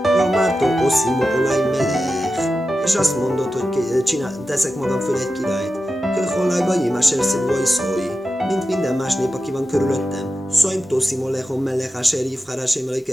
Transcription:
\new Staff \with { instrumentName = "Grand piano" } { \time 2/4 \key g \major \tempo 4 = 99 << { d''16 fis''16 e''16 g''16 fis''16 g''16 a''16 g''16 | c''8 d''8 e''16 fis''16 g''16 fis''16 | e''8 d''16 c''16 b'8 a'16 fis'16 | g'4 r4 |
b'8 c''8 d''8. ees''16 | e''8 d''8 fis''4 | b'8 c''8 d''8. e''16 | fis''8 e''8 g''4 |
<g, d b d' g' b' g''>2~ | <g, d b d' g' b' g''>2 | } \\ { b16 d'16 a'16 b16 e16 e'16 g'16 b16 | a16 e'16 g'16 a16 d16 c'16 fis'16 a16 | e16 b16 g'16 g16 d16 d'16 fis'16 a16 | g16 d'16 g'16 b16 g16 d'16 g'16 b16 |
g16 ees'16 g'16 c'16 g16 ees'16 g'16 c'16 | g16 d'16 a'16 c'16 g16 d'16 a'16 c'16 | g16 f'16 g'16 b16 g16 f'16 g'16 b16 | g16 e'16 g'16 c'16 g16 e'16 g'16 c'16 |
r2 | r2 | } >> }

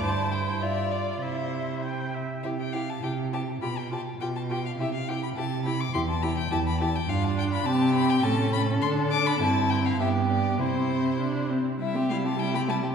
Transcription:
<<
  \new Staff \with { instrumentName = "Violin" } { \time 2/4 \key c \major \tempo 4 = 102 a''8 g''8 e''8 d''8 | c''4. r8 | e''16 g''16 f''16 a''16 g''8 a''8 | b''16 g''16 a''8 g''16 a''16 g''16 f''16 |
e''16 f''16 g''16 b''16 a''8 b''16 d'''16 | c'''16 a''16 b''16 g''16 a''16 b''16 a''16 g''16 | f''16 a''16 g''16 b''16 a''8 b''16 g''16 | a''8 b''8 c'''8 d'''16 b''16 |
a''8 g''16 f''16 e''8 d''8 | c''4. r8 | e''8 f''16 a''16 g''16 b''16 a''8 | }
  \new Staff \with { instrumentName = "Violin" } { \time 2/4 \key c \major e'4 f'4 | e'4. r8 | g'8 g'8 g'8 g'8 | g'8 g'8 g'8 g'8 |
g'8 g'8 g'8 g'8 | g'8 g'8 g'8 g'8 | f'4 g'4 | a'2 |
e'4 g'4 | e'4.~ e'16 r16 | e'16 g'16 e'16 g'16 e'16 g'16 e'16 g'16 | }
  \new Staff \with { instrumentName = "Viola" } { \time 2/4 \key c \major c''4 d''4 | e''4 g''8 e''8 | e'8 e'8 e'8 e'8 | f'8 f'8 f'8 f'8 |
e'8 e'8 e'8 e'8 | e'8 e'8 e'8 e'8 | d'4 c'4 | cis'4 d'4 |
c'4 b4 | c'4 d'8 c'8 | g16 c'16 g16 c'16 g16 c'16 g16 c'16 | }
  \new Staff \with { instrumentName = "Cello" } { \clef bass \time 2/4 \key c \major g,2 | c4. r8 | c4 c4 | b,4 b,4 |
c4 c4 | e,4 e,4 | g,4 c4 | a,4 d4 |
g,4 g,4 | c4. r8 | c2 | }
>>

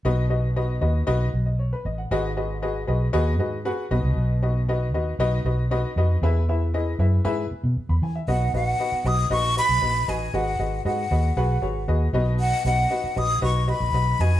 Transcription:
<<
  \new Staff \with { instrumentName = "Flute" } { \time 4/4 \key b \major \tempo 4 = 117 r1 | r1 | r1 | r1 |
fis''8 fis''4 dis'''8 cis'''8 b''4 gis''8 | fis''4 fis''2~ fis''8 r8 | fis''8 fis''4 dis'''8 cis'''8 b''4 gis''8 | }
  \new Staff \with { instrumentName = "Upright piano" } { \time 4/4 \key b \major << { r2 r8. dis''16 cis''16 b'16 dis''16 fis''16~ | fis''16 r2. r8. | r1 | r2. r16 b''16 gis''16 e''16~ |
e''16 r2. r8. | r1 | r1 | } \\ { <dis' fis' b' dis''>8 <dis' fis' b' dis''>8 <dis' fis' b' dis''>8 <dis' fis' b' dis''>8 <dis' fis' b' dis''>8 r4. | <fis' gis' b' dis''>8 <fis' gis' b' dis''>8 <fis' gis' b' dis''>8 <fis' gis' b' dis''>8 <fis' gis' b' dis''>8 <fis' gis' b' dis''>8 <fis' gis' b' fis''>8 <dis' fis' b' dis''>8~ | <dis' fis' b' dis''>8 <dis' fis' b' dis''>8 <dis' fis' b' dis''>8 <dis' fis' b' dis''>8 <dis' fis' b' dis''>8 <dis' fis' b' dis''>8 <dis' fis' b' dis''>8 <dis' fis' b' dis''>8 | <e' gis' b' e''>8 <e' gis' b' e''>8 <e' gis' b' dis''>8 <e' gis' b' e''>8 <e' gis' b' e''>8 r4. |
<dis' fis' b' dis''>8 <dis' fis' b' dis''>8 <dis' fis' b' dis''>8 <dis' fis' b' dis''>8 <dis' fis' b' dis''>8 <dis' fis' b' dis''>8 <dis' fis' b' dis''>8 <dis' fis' b' dis''>8 | <fis' gis' b' dis''>8 <fis' gis' b' dis''>8 <fis' gis' b' dis''>8 <fis' gis' b' dis''>8 <fis' gis' b' fis''>8 <fis' gis' b' cis''>8 <fis' gis' b' dis''>8 <dis' fis' b' dis''>8~ | <dis' fis' b' dis''>8 <dis' fis' b' dis''>8 <dis' fis' b' dis''>8 <dis' fis' b' dis''>8 <dis' fis' b' dis''>8 <dis' fis' b' dis''>8 <dis' fis' b' dis''>8 <dis' fis' b' dis''>8 | } >> }
  \new Staff \with { instrumentName = "Upright piano" } { \clef bass \time 4/4 \key b \major b,4. r2 r8 | gis,4. r2 b,8~ | b,4 r2. | e4. r2 r8 |
b,4. r2 r8 | gis,4. r2 b,8~ | b,4 r2. | }
  \new Staff \with { instrumentName = "Fingered electric bass" } { \clef bass \time 4/4 \key b \major b,,4. dis,8 b,,8 b,,4 a,,8 | gis,,4. b,,8 dis,8 gis,8. r16 b,,16 c,16 | b,,4. dis,8 b,,8 b,,4 eis,8 | e,4. fis,8 gis,8 r16 b,16 r16 e,16 e8 |
b,,8 ais,,8 r8 b,,8 ais,,8. b,,16 ais,,8 a,,8 | gis,,8 gis,,8 gis,8 dis,8 b,,8 gis,,8 dis,8 b,,8~ | b,,8 b,,8 r8 ais,,8 b,,8. ais,,16 b,,8 eis,8 | }
>>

